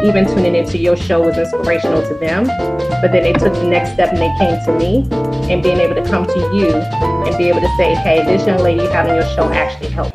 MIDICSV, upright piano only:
0, 0, Header, 1, 2, 480
1, 0, Start_track
1, 0, Key_signature, 0, "major"
1, 0, Tempo, 315789
1, 79, Time_signature, 4, 2, 24, 8
1, 15364, End_track
2, 0, Start_track
2, 0, Title_t, "Upright piano"
2, 0, Program_c, 0, 0
2, 129, Note_on_c, 0, 76, 90
2, 381, Note_on_c, 0, 58, 66
2, 386, Note_on_c, 0, 62, 55
2, 391, Note_on_c, 0, 64, 53
2, 404, Note_on_c, 0, 69, 68
2, 1004, Note_off_c, 0, 58, 0
2, 1006, Note_off_c, 0, 62, 0
2, 1006, Note_off_c, 0, 76, 0
2, 1009, Note_off_c, 0, 64, 0
2, 1016, Note_off_c, 0, 69, 0
2, 1869, Note_on_c, 0, 76, 83
2, 2298, Note_off_c, 0, 76, 0
2, 2325, Note_on_c, 0, 71, 71
2, 2487, Note_off_c, 0, 71, 0
2, 2532, Note_on_c, 0, 76, 86
2, 2788, Note_on_c, 0, 60, 74
2, 2793, Note_on_c, 0, 61, 68
2, 2802, Note_on_c, 0, 65, 59
2, 2802, Note_on_c, 0, 67, 77
2, 2807, Note_off_c, 0, 76, 0
2, 2812, Note_on_c, 0, 74, 81
2, 2946, Note_off_c, 0, 60, 0
2, 2949, Note_off_c, 0, 61, 0
2, 2953, Note_off_c, 0, 65, 0
2, 2954, Note_off_c, 0, 67, 0
2, 2971, Note_off_c, 0, 74, 0
2, 3026, Note_on_c, 0, 73, 76
2, 3445, Note_off_c, 0, 73, 0
2, 3776, Note_on_c, 0, 77, 91
2, 3934, Note_on_c, 0, 60, 60
2, 3940, Note_on_c, 0, 64, 56
2, 3949, Note_on_c, 0, 65, 54
2, 3958, Note_on_c, 0, 69, 64
2, 4206, Note_off_c, 0, 60, 0
2, 4209, Note_off_c, 0, 64, 0
2, 4212, Note_off_c, 0, 77, 0
2, 4214, Note_off_c, 0, 65, 0
2, 4218, Note_off_c, 0, 69, 0
2, 4242, Note_on_c, 0, 72, 75
2, 4407, Note_off_c, 0, 72, 0
2, 4436, Note_on_c, 0, 77, 89
2, 4719, Note_off_c, 0, 77, 0
2, 4744, Note_on_c, 0, 76, 87
2, 4898, Note_off_c, 0, 76, 0
2, 4944, Note_on_c, 0, 74, 75
2, 5182, Note_on_c, 0, 60, 75
2, 5185, Note_on_c, 0, 64, 65
2, 5195, Note_on_c, 0, 65, 71
2, 5200, Note_on_c, 0, 71, 76
2, 5364, Note_off_c, 0, 74, 0
2, 5702, Note_on_c, 0, 79, 90
2, 5808, Note_off_c, 0, 60, 0
2, 5809, Note_off_c, 0, 64, 0
2, 5814, Note_off_c, 0, 65, 0
2, 5816, Note_off_c, 0, 71, 0
2, 6135, Note_off_c, 0, 79, 0
2, 6190, Note_on_c, 0, 76, 77
2, 6341, Note_off_c, 0, 76, 0
2, 6396, Note_on_c, 0, 81, 93
2, 6660, Note_off_c, 0, 81, 0
2, 6685, Note_on_c, 0, 79, 100
2, 6829, Note_off_c, 0, 79, 0
2, 6859, Note_on_c, 0, 77, 74
2, 7097, Note_on_c, 0, 59, 73
2, 7105, Note_on_c, 0, 64, 73
2, 7110, Note_on_c, 0, 65, 72
2, 7118, Note_on_c, 0, 69, 82
2, 7262, Note_off_c, 0, 59, 0
2, 7266, Note_off_c, 0, 64, 0
2, 7269, Note_off_c, 0, 65, 0
2, 7272, Note_off_c, 0, 69, 0
2, 7281, Note_off_c, 0, 77, 0
2, 7762, Note_on_c, 0, 58, 60
2, 7770, Note_on_c, 0, 62, 53
2, 7783, Note_on_c, 0, 64, 54
2, 7787, Note_on_c, 0, 69, 71
2, 8576, Note_on_c, 0, 72, 87
2, 8724, Note_off_c, 0, 58, 0
2, 8728, Note_off_c, 0, 62, 0
2, 8733, Note_off_c, 0, 72, 0
2, 8734, Note_off_c, 0, 64, 0
2, 8736, Note_off_c, 0, 69, 0
2, 8786, Note_on_c, 0, 73, 94
2, 9054, Note_off_c, 0, 73, 0
2, 9086, Note_on_c, 0, 65, 69
2, 9228, Note_off_c, 0, 65, 0
2, 9261, Note_on_c, 0, 69, 71
2, 9530, Note_off_c, 0, 69, 0
2, 9552, Note_on_c, 0, 72, 91
2, 9701, Note_off_c, 0, 72, 0
2, 9762, Note_on_c, 0, 71, 78
2, 10021, Note_off_c, 0, 71, 0
2, 10060, Note_on_c, 0, 74, 95
2, 10195, Note_off_c, 0, 74, 0
2, 10242, Note_on_c, 0, 77, 83
2, 10501, Note_off_c, 0, 77, 0
2, 10532, Note_on_c, 0, 81, 96
2, 10656, Note_on_c, 0, 59, 62
2, 10658, Note_on_c, 0, 64, 64
2, 10670, Note_off_c, 0, 81, 0
2, 10670, Note_on_c, 0, 65, 62
2, 10674, Note_on_c, 0, 69, 75
2, 10699, Note_on_c, 0, 83, 106
2, 10925, Note_off_c, 0, 59, 0
2, 10926, Note_off_c, 0, 64, 0
2, 10932, Note_off_c, 0, 65, 0
2, 10934, Note_off_c, 0, 69, 0
2, 10969, Note_off_c, 0, 83, 0
2, 10969, Note_on_c, 0, 74, 87
2, 11128, Note_off_c, 0, 74, 0
2, 11156, Note_on_c, 0, 77, 79
2, 11436, Note_off_c, 0, 77, 0
2, 11437, Note_on_c, 0, 81, 95
2, 11602, Note_off_c, 0, 81, 0
2, 11632, Note_on_c, 0, 82, 92
2, 11914, Note_off_c, 0, 82, 0
2, 11923, Note_on_c, 0, 81, 91
2, 12084, Note_off_c, 0, 81, 0
2, 12109, Note_on_c, 0, 79, 83
2, 12392, Note_off_c, 0, 79, 0
2, 12425, Note_on_c, 0, 77, 90
2, 12554, Note_on_c, 0, 58, 67
2, 12558, Note_on_c, 0, 62, 59
2, 12569, Note_on_c, 0, 64, 59
2, 12571, Note_on_c, 0, 69, 65
2, 12575, Note_off_c, 0, 77, 0
2, 12608, Note_on_c, 0, 76, 80
2, 12832, Note_off_c, 0, 58, 0
2, 12834, Note_off_c, 0, 62, 0
2, 12840, Note_off_c, 0, 64, 0
2, 12841, Note_off_c, 0, 69, 0
2, 12881, Note_off_c, 0, 76, 0
2, 12882, Note_on_c, 0, 67, 72
2, 13043, Note_off_c, 0, 67, 0
2, 13063, Note_on_c, 0, 70, 63
2, 13349, Note_off_c, 0, 70, 0
2, 13350, Note_on_c, 0, 74, 94
2, 13517, Note_off_c, 0, 74, 0
2, 13542, Note_on_c, 0, 75, 84
2, 13820, Note_on_c, 0, 77, 111
2, 13828, Note_off_c, 0, 75, 0
2, 13991, Note_off_c, 0, 77, 0
2, 14024, Note_on_c, 0, 74, 75
2, 14282, Note_on_c, 0, 57, 73
2, 14290, Note_on_c, 0, 62, 67
2, 14295, Note_on_c, 0, 63, 63
2, 14306, Note_on_c, 0, 67, 74
2, 14309, Note_off_c, 0, 74, 0
2, 14309, Note_on_c, 0, 71, 91
2, 14450, Note_off_c, 0, 57, 0
2, 14454, Note_off_c, 0, 62, 0
2, 14456, Note_off_c, 0, 63, 0
2, 14462, Note_off_c, 0, 67, 0
2, 14476, Note_off_c, 0, 71, 0
2, 14519, Note_on_c, 0, 72, 91
2, 14690, Note_off_c, 0, 72, 0
2, 15364, End_track
0, 0, End_of_file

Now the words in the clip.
even tuning into your show was inspirational to them. But then they took the next step and they came to me and being able to come to you and be able to say, hey, this young lady you on your show actually helped